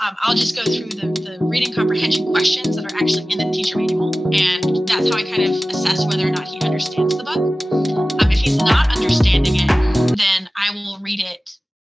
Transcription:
0.28 E3 G#3 B3 D#4 F#4 F#5
0.41 closed hi-hat
0.66 E3 G#3 B3 D#4 F#4, closed hi-hat
0.91 closed hi-hat
1.02 E3 G#3 B3 D#4 F#4
1.16 closed hi-hat
1.40 E3 G#3 B3 D#4 F#4
1.65 closed hi-hat
1.76 E3 G#3 B3 D#4 F#4
2.01 E3 G#3 B3 D#4 F#4
2.15 closed hi-hat
2.26 E3 G#3 B3 D#4 F#4
2.40 closed hi-hat
2.64 E3 G#3 B3 D#4 F#4, closed hi-hat
2.89 closed hi-hat
3.00 E3 G#3 B3 D#4 F#4
3.14 closed hi-hat
3.38 E3 G#3 B3 D#4 F#4
3.64 closed hi-hat
3.75 E3 G#3 B3 D#4 F#4
3.88 closed hi-hat
3.99 E3 G#3 B3 D#4 F#4
4.13 closed hi-hat
4.24 D#3 F#3 A#3 C#4 F#4
4.38 closed hi-hat
4.62 D#3 F#3 A#3 C#4 F#4, closed hi-hat
4.88 closed hi-hat
4.98 D#3 F#3 A#3 C#4 F#4
5.12 closed hi-hat
5.37 D#3 F#3 A#3 C#4 F#4
5.62 closed hi-hat
5.73 D#3 F#3 A#3 C#4 F#4
5.98 D#3 G#3 A#3 C#4 F#4
6.11 closed hi-hat
6.23 D#3 G#3 A#3 C#4 F#4
6.36 closed hi-hat
6.61 D#3 G#3 A#3 C#4 F#4, closed hi-hat
6.86 closed hi-hat
6.97 D#3 G#3 A#3 C#4 F#4
7.11 closed hi-hat
7.35 D#3 G#3 A#3 C#4 F#4
7.60 closed hi-hat
7.71 D#3 G#3 A#3 C#4 F#4
7.85 closed hi-hat
7.96 D#3 G#3 A#3 C#4 F#4
8.10 closed hi-hat
8.21 C#2 E3 G#3 B3 D#4 F#4 D#5, kick
8.35 closed hi-hat
8.46 C#3, open hi-hat
8.58 E3 G#3 B3 D#4 F#4, closed hi-hat
8.71 kick, clap
8.84 closed hi-hat
8.95 E3 G#3 B3 D#4 F#4, muted fingered electric bass stroke, open hi-hat
9.09 A#2, closed hi-hat
9.21 kick
9.33 C#3 E3 G#3 B3 D#4 F#4
9.45 C#2, open hi-hat
9.59 closed hi-hat
9.70 E3 G#3 B3 D#4 F#4, kick, clap
9.94 B2 E3 G#3 B3 D#4 F#4, open hi-hat
10.08 closed hi-hat

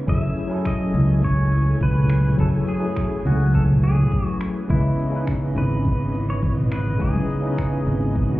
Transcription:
Already playing: B4
0.06 F#1 E3 F#3 A3 C#4 E4 G#4 A4 E5 G#5, kick, cabasa
0.37 cabasa
0.48 F#3 C#4 E4, cabasa
0.53 G#4 A4
0.65 D#5, finger snap, kick, cabasa
0.94 C#2, low conga, cabasa
1.09 cabasa
1.23 C#5, kick, cabasa
1.52 cabasa
1.67 cabasa
1.81 C#2 B4, kick, cabasa
1.95 mid tom
2.10 finger snap, cabasa
2.24 mid tom, cabasa
2.37 F#1 F#3 C#4 E4 G#4 A4, kick, cabasa
2.67 G#4, cabasa
2.79 F#3 C#4 E4, cabasa
2.84 A3 G#4
2.96 finger snap, kick, cabasa
3.25 C#2 F#4, low conga, cabasa
3.40 cabasa
3.54 A4, kick, cabasa
3.69 mid tom
3.83 G#4, cabasa
3.97 mid tom, high conga, cabasa
4.12 kick, cabasa
4.26 F#4
4.41 finger snap, cabasa
4.56 cabasa
4.68 C#2 C#3 G#3 B3 C#4 E4 B4 D#5, kick, cabasa
4.99 cabasa
5.10 C#3 C#4 D#4, cabasa
5.15 E4 B4
5.27 finger snap, kick, cabasa
5.55 G#1 B4, low conga, cabasa
5.71 cabasa
5.85 kick, cabasa
6.14 cabasa
6.29 C#5, cabasa
6.43 G#1 C#5, kick, cabasa
6.57 mid tom
6.72 B4, finger snap, cabasa
6.86 mid tom, cabasa
6.98 C#2 C#3 C#4 D#4 E4 G#4 B4, kick, cabasa
7.15 high conga
7.30 cabasa
7.40 C#3 C#4 D#4, cabasa
7.45 E4 B4
7.58 finger snap, kick, cabasa
7.87 G#1, low conga, cabasa
8.02 cabasa
8.15 kick, swell, cabasa
8.30 mid tom

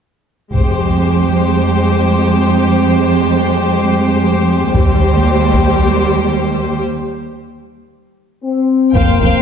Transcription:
0.54 F1 F2 G#3 G4 C5, taiko
4.74 D#2 G3 G4 C5, taiko
5.54 taiko
8.43 C4
8.95 F1 F2 A#3 C5 F5 G5, taiko, impact
9.21 F1 F2 C5 F5 G5

